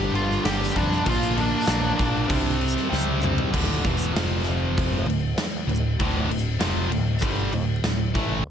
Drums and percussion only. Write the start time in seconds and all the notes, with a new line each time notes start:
0.15 crash
0.31 snare
0.45 snare, crash
0.76 kick, crash
0.92 snare
1.06 kick, crash
1.37 crash
1.67 snare, crash
1.99 kick, crash
2.30 kick, crash
2.61 crash
2.77 snare
2.93 snare
3.24 mid tom
3.38 floor tom
3.54 kick, crash
3.85 kick, crash
4.16 snare, crash
4.47 crash
4.78 kick, crash
5.10 crash
5.38 snare, crash
5.69 crash
6.00 kick, crash
6.31 crash
6.61 snare, crash
6.92 crash
7.22 kick, crash
7.53 crash
7.84 snare, crash
8.15 kick, crash